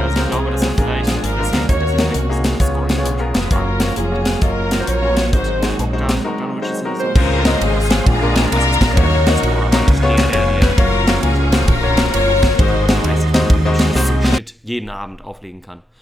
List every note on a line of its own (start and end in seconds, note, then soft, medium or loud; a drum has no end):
0.00 0.25 C#2 loud
0.00 0.58 C#3 medium
0.00 0.77 F3 medium
0.00 0.77 C4 medium
0.00 0.32 F4 medium
0.00 0.77 F4 soft
0.00 1.67 G#4 medium
0.00 0.28 A#4 medium
0.00 0.32 A#4 medium
0.16 0.36 G#3 medium
0.16 0.36 C#4 medium
0.16 0.36 F4 medium
0.16 0.36 C5 medium
0.16 snare medium
0.16 closed hi-hat medium
0.27 0.32 G4 medium
0.31 0.71 C2 medium
0.31 0.75 C4 medium
0.31 0.75 F4 medium
0.31 0.77 G#4 medium
0.31 0.76 G#4 medium
0.31 closed hi-hat medium
0.47 0.72 G#3 medium
0.47 0.72 C#4 medium
0.47 0.72 F4 medium
0.47 0.72 C5 medium
0.62 snare loud
0.62 closed hi-hat medium
0.77 1.17 A#1 medium
0.77 1.49 A#2 soft
0.77 1.68 F3 medium
0.77 1.09 G#3 medium
0.77 1.68 A#3 soft
0.77 1.68 D4 medium
0.77 1.09 D4 medium
0.77 1.23 D4 medium
0.77 1.09 F4 medium
0.77 1.24 F4 medium
0.77 1.20 G#4 medium
0.77 1.25 G#4 medium
0.77 1.10 A#4 medium
0.77 kick medium
0.77 closed hi-hat medium
1.07 snare medium
1.07 closed hi-hat medium
1.15 1.30 G#3 medium
1.15 1.30 D4 medium
1.15 1.30 F4 medium
1.15 1.31 G#4 medium
1.23 1.49 G#1 medium
1.23 1.66 D4 medium
1.23 1.67 F4 medium
1.23 1.66 A#4 medium
1.23 1.68 A#4 medium
1.23 closed hi-hat medium
1.38 1.63 G#3 medium
1.38 1.63 D4 medium
1.38 1.63 F4 medium
1.38 1.63 A#4 medium
1.53 1.66 D2 medium
1.53 snare medium
1.53 closed hi-hat medium
1.69 2.08 D#2 medium
1.69 2.59 D#3 medium
1.69 2.41 D#3 medium
1.69 1.91 A#3 medium
1.69 2.59 A#3 soft
1.69 3.50 C#4 medium
1.69 1.91 D#4 medium
1.69 2.60 F#4 medium
1.69 1.91 F#4 medium
1.69 2.57 F#4 medium
1.69 2.57 A#4 medium
1.69 2.11 C#5 loud
1.69 1.91 C#5 medium
1.69 2.15 C#5 medium
1.69 kick medium
1.69 closed hi-hat medium
1.98 2.18 A#3 medium
1.98 2.18 D#4 medium
1.98 2.18 F#4 medium
1.98 2.18 A#4 medium
1.98 snare loud
1.98 closed hi-hat medium
2.14 2.53 C2 medium
2.14 closed hi-hat medium
2.29 2.54 A#3 medium
2.29 2.54 D#4 medium
2.29 2.54 F#4 medium
2.29 2.54 G#4 medium
2.44 snare loud
2.44 closed hi-hat medium
2.60 3.06 C#2 medium
2.60 3.32 C#3 medium
2.60 2.91 B3 medium
2.60 3.50 B3 medium
2.60 2.92 F4 medium
2.60 5.31 F4 medium
2.60 2.92 G#4 medium
2.60 3.51 G#4 medium
2.60 2.92 C#5 medium
2.60 kick medium
2.60 closed hi-hat medium
2.89 snare medium
2.89 closed hi-hat medium
2.97 3.13 B3 medium
2.97 3.13 F4 medium
2.97 3.13 G#4 medium
2.97 3.13 C#5 medium
3.06 3.31 B1 medium
3.06 closed hi-hat medium
3.19 3.45 B3 medium
3.19 3.45 F4 medium
3.19 3.45 G#4 medium
3.19 3.45 A#4 medium
3.34 3.49 F1 medium
3.34 3.50 B4 medium
3.34 3.53 B4 medium
3.34 snare loud
3.34 closed hi-hat medium
3.51 3.90 F#1 medium
3.51 7.12 F#3 medium
3.51 3.73 A#3 medium
3.51 5.32 A#3 soft
3.51 5.32 C#4 medium
3.51 3.97 C#4 medium
3.51 3.73 F4 medium
3.51 3.97 F4 medium
3.51 3.73 F#4 medium
3.51 3.98 A#4 medium
3.51 3.97 A#4 medium
3.51 3.74 C#5 medium
3.51 kick loud
3.51 closed hi-hat medium
3.80 4.00 A#3 medium
3.80 4.00 F4 medium
3.80 4.00 F#4 medium
3.80 4.01 C#5 medium
3.80 snare loud
3.80 closed hi-hat medium
3.96 4.36 F1 medium
3.96 4.42 C#4 soft
3.96 4.42 F4 medium
3.96 4.42 G#4 medium
3.96 4.43 G#4 medium
3.96 closed hi-hat medium
4.11 4.36 A#3 medium
4.11 4.36 F4 medium
4.11 4.36 F#4 medium
4.11 4.36 C#5 medium
4.25 snare medium
4.25 closed hi-hat medium
4.42 4.81 F#1 medium
4.42 4.73 A#3 medium
4.42 5.30 C#4 medium
4.42 4.74 F4 medium
4.42 4.87 F4 medium
4.42 4.74 F#4 medium
4.42 4.90 A#4 medium
4.42 4.87 A#4 medium
4.42 4.74 D#5 medium
4.42 kick medium
4.42 closed hi-hat medium
4.71 snare medium
4.71 closed hi-hat medium
4.79 4.95 A#3 medium
4.79 4.95 F4 medium
4.79 4.95 F#4 medium
4.79 4.95 C5 medium
4.87 5.33 A#1 medium
4.87 5.31 F4 medium
4.87 5.31 A#4 medium
4.87 5.34 C#5 loud
4.87 5.35 C#5 loud
4.87 closed hi-hat medium
5.02 5.27 A#3 medium
5.02 5.27 F4 medium
5.02 5.27 F#4 medium
5.02 5.27 C#5 medium
5.17 snare medium
5.17 closed hi-hat medium
5.32 5.72 G#1 medium
5.32 6.05 G#2 medium
5.32 7.13 D#3 medium
5.32 7.13 G#3 soft
5.32 5.55 G#3 medium
5.32 7.13 C4 soft
5.32 5.55 D#4 medium
5.32 6.21 D#4 medium
5.32 5.55 F#4 medium
5.32 6.21 F#4 medium
5.32 5.55 C5 medium
5.32 5.79 C5 medium
5.32 5.76 C5 medium
5.32 kick loud
5.32 closed hi-hat medium
5.62 5.82 G#3 medium
5.62 5.82 D#4 medium
5.62 5.82 F#4 medium
5.62 5.82 G#4 medium
5.62 snare medium
5.62 closed hi-hat medium
5.79 6.18 A#1 medium
5.79 closed hi-hat medium
5.93 6.18 G#3 medium
5.93 6.18 D#4 medium
5.93 6.18 F#4 medium
5.93 6.18 C5 medium
6.09 snare loud
6.09 closed hi-hat medium
6.24 6.56 G#3 medium
6.24 6.56 D#4 medium
6.24 6.56 F#4 medium
6.24 6.56 A#4 medium
6.62 6.77 G#3 medium
6.62 6.77 D#4 medium
6.62 6.77 F#4 medium
6.62 6.77 C5 medium
6.85 7.09 G#3 medium
6.85 7.09 D#4 medium
6.85 7.10 F#4 medium
6.85 7.10 A#4 medium
6.99 7.14 C5 medium
6.99 7.15 C5 medium
7.15 7.54 C#2 loud
7.15 7.86 C#3 medium
7.15 7.37 G#3 medium
7.15 7.37 C4 medium
7.15 7.37 C#4 medium
7.15 7.37 F4 medium
7.15 7.61 F4 medium
7.15 8.06 G#4 medium
7.15 7.61 A#4 medium
7.15 7.37 C5 medium
7.15 8.06 C5 medium
7.15 8.96 F5 medium
7.15 8.06 C6 medium
7.15 kick loud
7.15 crash loud
7.45 7.75 G#3 medium
7.45 7.75 C4 medium
7.45 7.75 C#4 medium
7.45 7.76 F4 medium
7.45 7.76 D#5 medium
7.45 snare loud
7.45 ride medium
7.61 7.99 G#1 medium
7.61 8.04 C4 medium
7.61 8.04 F4 medium
7.61 8.06 G#4 medium
7.61 ride medium
7.90 8.06 G#3 medium
7.90 8.06 C4 medium
7.90 8.06 C#4 medium
7.90 8.06 F4 medium
7.90 8.06 G#4 medium
7.90 snare loud
7.90 ride medium
8.06 8.45 A#1 loud
8.06 8.77 A#2 medium
8.06 8.52 D4 medium
8.06 8.51 F4 medium
8.06 8.96 G#4 medium
8.06 8.49 G#4 medium
8.06 8.96 D5 medium
8.06 8.96 A#5 medium
8.06 kick loud
8.06 ride medium
8.21 8.46 G#3 medium
8.21 8.46 A#3 medium
8.21 8.46 D4 medium
8.21 8.46 F4 medium
8.21 8.46 A#4 medium
8.36 snare loud
8.36 ride medium
8.52 8.77 C2 medium
8.52 8.89 G#3 medium
8.52 8.89 A#3 medium
8.52 8.89 D4 medium
8.52 8.94 D4 medium
8.52 8.89 F4 medium
8.52 8.94 F4 medium
8.52 8.95 A#4 loud
8.52 8.89 A#4 medium
8.52 ride medium
8.81 8.97 A#1 medium
8.81 kick medium
8.81 snare loud
8.81 ride medium
8.97 9.36 D#2 loud
8.97 9.68 D#3 medium
8.97 9.19 A#3 medium
8.97 9.19 C#4 medium
8.97 9.19 D#4 medium
8.97 9.83 F#4 medium
8.97 9.19 F#4 medium
8.97 9.83 A#4 medium
8.97 9.87 A#4 medium
8.97 9.42 C#5 loud
8.97 9.19 C#5 medium
8.97 9.87 D#5 medium
8.97 9.87 F#5 medium
8.97 10.76 C#6 medium
8.97 kick loud
8.97 ride medium
9.27 9.57 A#3 medium
9.27 9.57 C#4 medium
9.27 9.57 D#4 medium
9.27 9.57 F#4 medium
9.27 9.57 D#5 medium
9.27 snare loud
9.27 ride medium
9.43 9.81 A#1 loud
9.43 ride medium
9.71 9.87 A#3 medium
9.71 9.88 C#4 medium
9.71 9.88 D#4 medium
9.71 9.88 F#4 medium
9.71 9.88 A#4 medium
9.71 snare loud
9.71 ride medium
9.87 10.26 C#2 loud
9.87 10.59 C#3 medium
9.87 10.77 B4 medium
9.87 12.57 F5 medium
9.87 10.77 G#5 medium
9.87 kick loud
9.87 ride medium
10.02 10.27 B3 medium
10.02 10.27 C#4 medium
10.02 10.27 F4 medium
10.02 10.27 G#4 medium
10.02 10.27 C#5 loud
10.17 snare loud
10.17 ride medium
10.32 10.71 F1 loud
10.32 10.70 B3 medium
10.32 10.70 C#4 medium
10.32 10.70 F4 medium
10.32 10.70 G#4 medium
10.32 10.70 C#5 loud
10.32 ride medium
10.61 10.77 B4 medium
10.61 kick medium
10.61 snare loud
10.61 ride medium
10.77 11.17 F#1 loud
10.77 11.00 A#3 medium
10.77 11.00 C#4 medium
10.77 11.22 C#4 medium
10.77 11.00 F4 medium
10.77 11.22 F4 medium
10.77 11.00 F#4 medium
10.77 11.23 A#4 loud
10.77 12.58 A#4 medium
10.77 11.00 C#5 loud
10.77 12.57 C#6 medium
10.77 kick loud
10.77 ride medium
11.07 11.37 F#3 medium
11.07 11.37 A#3 medium
11.07 11.37 C#4 medium
11.07 11.37 F4 medium
11.07 11.37 C#5 medium
11.07 snare loud
11.07 ride medium
11.21 11.62 C#2 medium
11.21 11.68 C#4 medium
11.21 11.68 F4 medium
11.21 11.64 G#4 medium
11.21 ride medium
11.52 11.71 A#3 medium
11.52 11.71 C#4 medium
11.52 11.72 F4 medium
11.52 11.72 F#4 medium
11.52 11.72 C5 medium
11.52 snare loud
11.52 ride medium
11.68 12.07 A#1 medium
11.68 12.55 C#4 medium
11.68 12.14 F4 medium
11.68 12.13 A#4 loud
11.68 kick loud
11.68 ride medium
11.83 12.07 A#3 medium
11.83 12.08 C#4 medium
11.83 12.08 F4 medium
11.83 12.08 F#4 medium
11.83 12.08 C#5 medium
11.97 snare loud
11.97 ride medium
12.13 12.53 G1 medium
12.13 12.51 F#3 medium
12.13 12.51 A#3 medium
12.13 12.51 C#4 medium
12.13 12.51 F4 medium
12.13 12.57 F4 medium
12.13 12.57 A#4 medium
12.13 12.59 C#5 loud
12.13 12.51 C#5 medium
12.13 ride medium
12.43 kick medium
12.43 snare loud
12.43 ride medium
12.59 12.98 G#1 loud
12.59 13.30 G#2 medium
12.59 12.81 G#3 medium
12.59 12.81 C4 medium
12.59 12.81 D#4 medium
12.59 13.47 D#4 medium
12.59 12.81 F#4 medium
12.59 13.47 F#4 medium
12.59 14.38 G#4 medium
12.59 13.05 C5 loud
12.59 12.81 C5 loud
12.59 14.38 D#5 medium
12.59 14.38 C6 medium
12.59 kick loud
12.59 ride medium
12.88 13.18 G#3 medium
12.88 13.19 C4 medium
12.88 13.19 D#4 medium
12.88 13.19 F#4 medium
12.88 13.19 G#4 medium
12.88 snare loud
12.88 ride medium
13.04 13.43 D#2 medium
13.04 ride medium
13.34 13.53 G#3 medium
13.34 13.53 C4 medium
13.34 13.53 D#4 medium
13.34 13.53 F#4 medium
13.34 13.53 C5 medium
13.34 snare loud
13.34 ride medium
13.50 13.88 D#2 loud
13.50 kick loud
13.50 ride medium
13.65 13.89 G#3 medium
13.65 13.89 C4 medium
13.65 13.89 D#4 medium
13.65 13.89 F#4 medium
13.65 13.90 D#5 loud
13.79 snare loud
13.79 ride medium
13.95 14.33 C2 medium
13.95 14.32 G#3 medium
13.95 14.32 C4 medium
13.95 14.32 D#4 medium
13.95 14.33 F#4 medium
13.95 14.33 C5 medium
13.95 snare medium
14.24 14.38 C5 medium
14.24 snare medium
14.32 snare medium